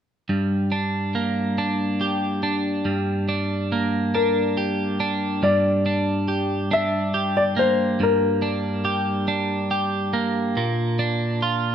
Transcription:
0.29 clean electric guitar G2
0.72 clean electric guitar D4
1.15 clean electric guitar A#3
1.58 clean electric guitar D4
2.01 clean electric guitar G4
2.43 clean electric guitar D4
2.85 clean electric guitar G2
3.29 clean electric guitar D4
3.72 clean electric guitar A#3
4.15 clean electric guitar D4, grand piano A#4
4.57 clean electric guitar G4
5.00 clean electric guitar D4
5.43 clean electric guitar G2, grand piano D5
5.86 clean electric guitar D4
6.28 clean electric guitar G4
6.71 clean electric guitar D4, grand piano E5
7.14 clean electric guitar G4
7.37 grand piano D5
7.57 clean electric guitar A#3, grand piano C5
8.00 clean electric guitar G2, grand piano A#4
8.42 clean electric guitar D4
8.85 clean electric guitar G4
9.28 clean electric guitar D4
9.71 clean electric guitar G4
10.13 clean electric guitar A#3
10.57 clean electric guitar A#2
10.99 clean electric guitar D4
11.42 clean electric guitar F4

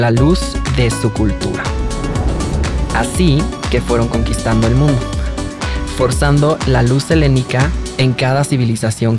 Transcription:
0.17 analog synth bass A1, synth pluck A2 A3 C#4 E4 F#4 C#5, ambient pad E3 F#3 A3 C#4 F#4, synth arpeggio sound C#4 C#5, grand piano C#5, synth texture C#6, kick, closed hi-hat, ride, cabasa, shaker
0.30 snare, closed hi-hat
0.42 synth arpeggio sound C#4 C#5, open hi-hat, high conga, low conga, cabasa, shaker
0.54 analog synth bass A1, synth arpeggio sound C#4 C#5, snare, closed hi-hat, high bongo, cabasa
0.66 kick, snare, clap, closed hi-hat, ride, cabasa, shaker
0.79 synth arpeggio sound C#4 C#5, closed hi-hat, low conga
0.91 analog synth bass A1, synth pluck A2 A3 C#4 E4 F#4 C#5, synth arpeggio sound C#4 C#5, grand piano B4, open hi-hat, cabasa, shaker
1.04 closed hi-hat, high bongo, high conga, cabasa
1.16 synth arpeggio sound C#4 C#5, kick, closed hi-hat, ride, cabasa, shaker
1.29 synth arpeggio sound C#4 C#5, closed hi-hat
1.41 analog synth bass F#1, synth pluck A2 A3 C#4 E4 F#4 C#5, snare, open hi-hat, cabasa, shaker
1.54 synth arpeggio sound C#4 C#5, closed hi-hat, high bongo, cabasa
1.66 synth arpeggio sound C#4 C#5, grand piano A4, kick, snare, clap, closed hi-hat, ride, cabasa, shaker
1.78 analog synth bass E1, snare, closed hi-hat, high conga
1.90 synth arpeggio sound C#4 C#5, open hi-hat, cabasa, shaker
2.03 synth arpeggio sound C#4 C#5, closed hi-hat, high bongo, low conga, cabasa
2.15 analog synth bass B1, synth pluck B2 B3 C#4 D4 F#4 C#5, ambient pad D3 B3 C#5, kick, closed hi-hat, ride, cabasa, shaker
2.28 synth arpeggio sound C#4 C#5, clap, open hi-hat
2.40 synth arpeggio sound D4 D5, snare, open hi-hat, high conga, low conga, cabasa, shaker
2.53 analog synth bass D2, closed hi-hat, high bongo, cabasa
2.65 synth arpeggio sound C#4 C#5, kick, snare, clap, closed hi-hat, open hi-hat, ride, cabasa
2.78 synth arpeggio sound D4 D5, closed hi-hat, low conga
2.90 analog synth bass B1, synth pluck B2 B3 C#4 D4 F#4 C#5, open hi-hat, cabasa, shaker
3.03 synth arpeggio sound C#4 C#5, closed hi-hat, high bongo, high conga, cabasa
3.14 synth arpeggio sound D4 D5, kick, closed hi-hat, ride, cabasa, shaker
3.28 closed hi-hat
3.39 analog synth bass B1, synth pluck B2 B3 C#4 D4 F#4 C#5, synth arpeggio sound C#4 C#5, open hi-hat, cabasa, shaker
3.52 synth arpeggio sound D4 D5, closed hi-hat, high bongo, cabasa
3.64 kick, snare, clap, closed hi-hat, ride, cabasa, shaker
3.77 analog synth bass B1, synth arpeggio sound C#4 C#5, closed hi-hat, high conga
3.89 synth arpeggio sound D4 D5, open hi-hat, cabasa, shaker
4.02 snare, closed hi-hat, high bongo, cabasa
4.13 analog synth bass G1, synth pluck G2 B3 D4 E4 G4 D5, ambient pad E3 G3 D4 G4, synth arpeggio sound C#4 C#5, grand piano D5, kick, closed hi-hat, ride, cabasa, shaker
4.27 synth arpeggio sound D4 D5, snare, closed hi-hat
4.38 open hi-hat, high conga, low conga, cabasa, shaker
4.51 analog synth bass G1, synth arpeggio sound C#4 C#5, snare, closed hi-hat, high bongo, cabasa
4.62 synth arpeggio sound D4 D5, kick, snare, clap, closed hi-hat, ride, cabasa, shaker
4.76 closed hi-hat, low conga
4.88 analog synth bass G1, synth pluck G2 B3 D4 E4 G4 D5, synth arpeggio sound C#4 C#5, grand piano D5, open hi-hat, cabasa, shaker
5.01 synth arpeggio sound D4 D5, closed hi-hat, high bongo, high conga, cabasa
5.13 kick, closed hi-hat, ride, cabasa, shaker
5.26 synth arpeggio sound C#4 C#5, closed hi-hat
5.38 analog synth bass E1, synth pluck G2 B3 D4 E4 G4 D5, synth arpeggio sound D4 D5, snare, open hi-hat, cabasa, shaker
5.51 closed hi-hat, high bongo, cabasa
5.62 synth arpeggio sound C#4 C#5, grand piano B4, kick, snare, clap, closed hi-hat, ride, cabasa, shaker
5.75 analog synth bass D1, synth arpeggio sound D4 D5, snare, closed hi-hat, high conga
5.87 open hi-hat, cabasa, shaker
6.00 synth arpeggio sound C#4 C#5, closed hi-hat, high bongo, low conga, cabasa
6.12 ambient pad F#3 A3 D4 F#4, kick, closed hi-hat, ride, cabasa
6.25 clap, open hi-hat
6.37 open hi-hat, high conga, low conga, cabasa
6.50 closed hi-hat, high bongo, cabasa
6.62 kick, clap, closed hi-hat, ride, cabasa
6.75 closed hi-hat, low conga
6.87 open hi-hat, cabasa
6.99 closed hi-hat, high bongo, high conga, cabasa
7.11 kick, closed hi-hat, ride, cabasa
7.24 closed hi-hat
7.36 open hi-hat, cabasa
7.49 closed hi-hat, high bongo, cabasa
7.61 kick, clap, closed hi-hat, ride, cabasa
7.74 closed hi-hat, high conga
7.86 open hi-hat, cabasa
7.99 closed hi-hat, high bongo, cabasa

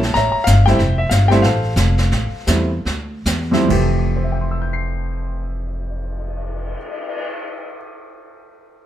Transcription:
Already playing: upright bass A#1, grand piano C#5 E5 A5
0.03 snare
0.14 upright bass A1, grand piano C#5 E5 A#5, brush sweep, snare
0.32 grand piano A#5, muted upright bass stroke
0.44 upright bass G1, grand piano F5, snare, hi-hat pedal
0.66 grand piano G3 A3 C4 E4 C5 G5, snare
0.70 grand piano E5
0.79 upright bass F1, brush sweep, snare
0.98 grand piano E5
1.09 upright bass G1, grand piano F5, snare, hi-hat pedal
1.28 grand piano G3 A3 C4 G5, snare
1.32 grand piano E4
1.42 upright bass A1, grand piano A4 C5 F5, brush sweep, snare
1.76 upright bass F1, snare, hi-hat pedal
1.98 snare
2.11 upright bass A1, brush sweep, snare
2.33 muted upright bass stroke
2.47 upright bass E2, grand piano G3 A3 C4 E4, snare, hi-hat pedal
2.85 upright bass D2, brush sweep, snare
3.26 upright bass E2, snare, hi-hat pedal
3.51 grand piano F2 G3 A3 C4 E4, snare
3.68 upright bass F1, grand piano F2 E3 A3 G4, kick, crash
3.98 cymbal swell
4.16 grand piano C5
4.24 grand piano E5
4.32 grand piano G5
4.41 grand piano C6
4.51 grand piano E6
4.62 grand piano G6
4.73 grand piano C7

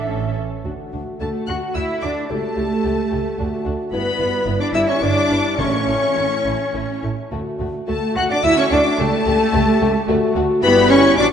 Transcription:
Already playing: cello section E3, violin section A4 E5, flute E5
0.07 double bass section A1, french horn section A3 C#4, viola section C#4 A4
0.64 double bass section D2, french horn section A3 F#4, violin section D4 F#4
0.92 double bass section D2, violin section D4 F#4
1.20 double bass section D2, viola section A3, cello section A3, french horn section A3 F#4, violin section D4 F#4 A5, flute A4, clarinet A4
1.47 double bass section D2, violin section D4 F#4 F#6, viola section F#4, cello section F#4, clarinet F#5, flute F#5
1.74 double bass section D2, violin section D4 F#4 E6, viola section E4, cello section E4, clarinet E5, flute E5
2.02 double bass section D2, violin section D4 F#4 D6, cello section D4, viola section D4, clarinet D5, flute D5
2.29 double bass section C#2, cello section A3, viola section A3, french horn section A3 G4, violin section E4 G4 A5, clarinet A4, flute A4
2.57 double bass section C#2, violin section E4 G4
2.84 double bass section C#2, violin section E4 G4
3.11 double bass section C#2, violin section E4 G4
3.39 double bass section D2, french horn section A3 F#4, violin section D4 F#4
3.65 double bass section D2, violin section D4 F#4
3.92 double bass section G1, french horn section G3 E4, cello section B3, viola section B3, violin section B3 E4 B5, clarinet B4, flute B4
4.19 double bass section G1, violin section B3 E4
4.46 double bass section G1, violin section B3 E4
4.60 viola section D4, cello section D4, clarinet D5, flute D5, violin section D6
4.74 double bass section G1, violin section B3 E4 E6, viola section E4, cello section E4, clarinet E5, flute E5
4.88 viola section C#4, cello section C#4, clarinet C#5, flute C#5, violin section C#6
5.01 double bass section G1, violin section B3 E4 D6, viola section D4, cello section D4, flute D5, clarinet D5
5.30 double bass section G1, violin section B3 E4
5.57 double bass section A1, timpani A2, french horn section A3 E4, violin section A3 E4 C#6, viola section C#4, cello section C#4, flute C#5, clarinet C#5
5.87 double bass section A1, violin section A3 E4
6.16 double bass section A1, violin section A3 E4
6.45 double bass section A1, violin section A3 E4
6.73 double bass section A1, violin section A3 E4
7.03 double bass section A1, violin section A3 E4
7.31 double bass section D2, french horn section A3 F#4, violin section A3 F#4
7.60 double bass section D2, violin section A3 F#4
7.88 double bass section D2, viola section A3, violin section A3 F#4 A5, cello section A3, french horn section A3 F#4, clarinet A4, flute A4
8.16 double bass section D2, violin section A3 F#4 F#6, cello section F#4, viola section F#4, clarinet F#5, flute F#5
8.30 viola section D4, cello section D4, clarinet D5, flute D5, violin section D6
8.43 double bass section D2, violin section A3 F#4 E6, viola section E4, cello section E4, flute E5, clarinet E5
8.58 viola section C#4, cello section C#4, flute C#5, clarinet C#5, violin section C#6
8.71 double bass section D2, violin section A3 F#4 D6, viola section D4, cello section D4, flute D5, clarinet D5
8.98 double bass section C#2, french horn section A3 G4, cello section A3, violin section A3 G4 A5, viola section A3, flute A4, clarinet A4
9.26 double bass section C#2, violin section A3 G4
9.53 double bass section C#2, violin section A3 G4
9.81 double bass section C#2, violin section A3 G4
10.08 double bass section D2, violin section A3 F#4, french horn section A3 F#4
10.36 double bass section D2, violin section A3 F#4
10.62 double bass section G1, french horn section G3 E4, viola section B3, cello section B3, violin section E4 G4 B5, flute B4, clarinet B4
10.90 viola section C#4, cello section C#4, clarinet C#5, flute C#5, violin section C#6
11.17 double bass section A1, french horn section F#3 D4, violin section D4 F#4 D6, viola section D4, cello section D4, flute D5, clarinet D5

